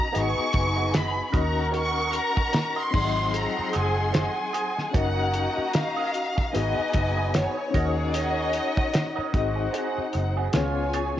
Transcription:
Already playing: reed electric piano C#4 D#4 F#4 A#4 D#5, string section F#4 D#5 A#5, violin section A#5
0.12 fingered electric bass G#1, reed electric piano B3 D#4 F#4 G#4 D#5, clean electric guitar B3 F#4 G#4 D#5, horn section B3 D#4 G#4, string section D#4 B4 G#5, violin section C#6, closed hi-hat
0.53 fingered electric bass F#1, muted clean electric guitar stroke, kick, closed hi-hat
0.76 clean electric guitar B3 F#4 G#4 D#5
0.93 clean electric guitar B3 F#4 G#4 D#5, violin section B5, snare, closed hi-hat
1.17 muted clean electric guitar stroke
1.27 reed electric piano C#4, violin section B5
1.32 fingered electric bass D#2, clean electric guitar C#4 F#4 A#4 D#5, horn section C#4 D#4 F#4, reed electric piano D#4 F#4 A#4, string section A#4 F#5 C#6, violin section A#5, kick, closed hi-hat
1.37 reed electric piano D#5
1.56 muted clean electric guitar stroke
1.71 clean electric guitar C#4 F#4 A#4 D#5, violin section C#6, closed hi-hat
2.13 violin section A#5, closed hi-hat
2.36 muted clean electric guitar stroke, muted fingered electric bass stroke, kick
2.52 muted clean electric guitar stroke, snare, closed hi-hat
2.76 clean electric guitar C#4 F#4 A#4 D#5, violin section C6
2.91 fingered electric bass G#1, horn section F3 G#3 C4, reed electric piano F#3 C4 D#4, string section G#4 F#5 C6, muted clean electric guitar stroke, kick, crash
2.96 reed electric piano G#4 D5
3.04 reed electric piano D#5
3.16 muted clean electric guitar stroke
3.34 violin section A#5, closed hi-hat
3.57 muted clean electric guitar stroke, muted fingered electric bass stroke
3.73 fingered electric bass F#1, clean electric guitar D#4 F#4 C5 D#5, violin section G#5, closed hi-hat
3.97 muted clean electric guitar stroke
4.12 clean electric guitar D#4 F#4 C5 D#5, violin section G#5, snare, closed hi-hat
4.37 muted clean electric guitar stroke
4.53 clean electric guitar D#4 F#4 C5 D#5, closed hi-hat
4.77 muted clean electric guitar stroke, snare
4.91 fingered electric bass F#1, horn section F#3 A#3 D#4, reed electric piano C#4 D#4 F#4, clean electric guitar C#4 F#4 A#4 D#5, string section F#4 D#5 A#5, kick, closed hi-hat
4.96 reed electric piano A#4 D#5, violin section F#5
5.34 closed hi-hat
5.57 muted clean electric guitar stroke, muted fingered electric bass stroke
5.74 violin section F5, muted clean electric guitar stroke, snare, closed hi-hat
5.97 clean electric guitar C#4 F#4 A#4 D#5
6.14 muted clean electric guitar stroke, closed hi-hat
6.36 muted clean electric guitar stroke, kick
6.53 fingered electric bass G#1, reed electric piano B3 D#4 F#4 G#4 D#5, horn section B3 D#4 F#4, string section D#4 B4 G#5, clean electric guitar D#4 F#4 B4 D#5, violin section D#5, closed hi-hat
6.79 muted fingered electric bass stroke
6.93 fingered electric bass F#1, muted clean electric guitar stroke, kick, closed hi-hat
7.17 clean electric guitar D#4 F#4 B4 D#5
7.34 clean electric guitar D#4 F#4 B4 D#5, violin section C#5, snare, closed hi-hat
7.57 muted clean electric guitar stroke
7.71 reed electric piano C#4 D#4 F#4, clean electric guitar C#4 F#4, horn section C#4, string section D#4 C#5 F#5, kick, closed hi-hat
7.75 fingered electric bass D#2, horn section D#4 G#4, clean electric guitar A#4 D#5, reed electric piano A#4 D#5
7.97 violin section D#5, muted clean electric guitar stroke
8.13 clean electric guitar C#4 F#4 A#4 D#5, closed hi-hat
8.53 closed hi-hat
8.77 muted clean electric guitar stroke, muted fingered electric bass stroke, kick
8.93 muted clean electric guitar stroke, snare, closed hi-hat
9.16 clean electric guitar C#4 F#4 A#4 D#5, muted fingered electric bass stroke
9.32 fingered electric bass G#1, reed electric piano C4 D#4 F#4 G#4, horn section C4 D#4 F#4, string section D#4 C5 F#5, muted clean electric guitar stroke, kick, closed hi-hat
9.37 reed electric piano D#5
9.56 muted clean electric guitar stroke
9.73 clean electric guitar C4 F#4 G#4 D#5, closed hi-hat
9.98 muted fingered electric bass stroke
10.13 fingered electric bass F#1, muted clean electric guitar stroke, closed hi-hat
10.37 clean electric guitar C4 F#4 G#4 D#5
10.53 fingered electric bass C#2, reed electric piano B3 C#4 F4 G#4 C#5, horn section B3 C#4 F4, clean electric guitar B3 F4 G#4 C#5, string section F4 C#5 G#5, snare, closed hi-hat
10.77 muted clean electric guitar stroke
10.94 clean electric guitar B3 F4 G#4 C#5, closed hi-hat

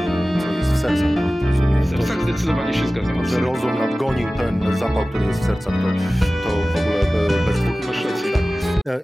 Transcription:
Already playing: tonewheel organ G3 A3 D4 D#4
0.07 fretless electric bass F2, alto saxophone D#4
0.23 fretless electric bass F3
0.34 fretless electric bass F3, tonewheel organ G3 A3 F4 D5
0.61 fretless electric bass C2
0.76 muted fretless electric bass stroke
0.88 fretless electric bass F2, tonewheel organ G3 A3 D4 D#4, alto saxophone D4
1.03 fretless electric bass D#2
1.15 fretless electric bass F2, alto saxophone F4
1.30 muted fretless electric bass stroke
1.41 fretless electric bass C2, tonewheel organ G3 A3 D4 D#4
1.83 fretless electric bass F2
1.94 fretless electric bass A#1, tonewheel organ A3 C4 D4 F4
2.10 muted fretless electric bass stroke
2.22 fretless electric bass A#1
2.37 fretless electric bass A#1
2.47 fretless electric bass A#1, tonewheel organ A3 C4 D4 E4
2.63 muted fretless electric bass stroke
2.75 fretless electric bass A#1
3.01 fretless electric bass A#1, tonewheel organ A3 C4 D4 G4
3.16 fretless electric bass F2
3.54 tonewheel organ A3 C4 D4 E4
4.07 fretless electric bass F#1, tonewheel organ A3 C#4 E4 G#4
4.35 fretless electric bass F#1
4.50 fretless electric bass F#2
4.60 fretless electric bass F#2, tonewheel organ A3 C#4 E4 A4
4.88 fretless electric bass C#2
5.04 muted fretless electric bass stroke
5.14 fretless electric bass B1, tonewheel organ A3 B3 D#4 F#4
5.30 fretless electric bass A1
5.41 fretless electric bass B1, tonewheel organ B4
5.57 muted fretless electric bass stroke
5.68 fretless electric bass F#2, tonewheel organ A3 B3 D#4 F#4 D#5
5.96 tonewheel organ G5
6.09 fretless electric bass B1
6.21 fretless electric bass E2, tonewheel organ G3 B3 D4 F#4, alto saxophone B4, kick, closed hi-hat
6.37 muted fretless electric bass stroke
6.48 fretless electric bass E2, closed hi-hat
6.63 fretless electric bass E2
6.74 fretless electric bass E2, tonewheel organ G3 B3 D4 F#4, alto saxophone D5, closed hi-hat
6.90 muted fretless electric bass stroke
7.02 fretless electric bass E2, kick, closed hi-hat
7.27 fretless electric bass E2, tonewheel organ G3 B3 D4 A4, alto saxophone B4, snare, closed hi-hat
7.43 fretless electric bass B1
7.55 alto saxophone G4, closed hi-hat
7.82 tonewheel organ G3 B3 D4 A4, alto saxophone F#4, closed hi-hat
7.98 snare
8.09 closed hi-hat
8.23 alto saxophone G4
8.34 fretless electric bass F2, tonewheel organ G#3 C4 D#4 G4, kick, closed hi-hat
8.62 fretless electric bass F2, alto saxophone G#4, closed hi-hat
8.77 fretless electric bass F3, kick

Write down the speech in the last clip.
e, co jest w sercach, a nie w rozumie. W sercach to, zdecydowanie się zgadzam. To, że rozum nadgonił ten zapał, który jest w sercach, to, to w ogóle bez dwóch, bez dwóch zdań. E,